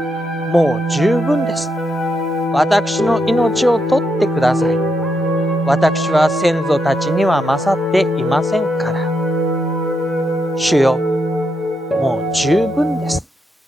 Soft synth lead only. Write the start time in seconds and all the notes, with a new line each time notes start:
Already playing: G5
0.97 E5
1.77 B4
2.56 B4
3.37 A4
4.19 G4
5.02 C#5
5.84 C#5
6.60 B4
7.44 A4
8.25 B4
9.04 B4
10.71 A4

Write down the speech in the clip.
もう十分です。私の命を取ってください。私は先祖たちには勝っていませんから。主よ、もう十分です。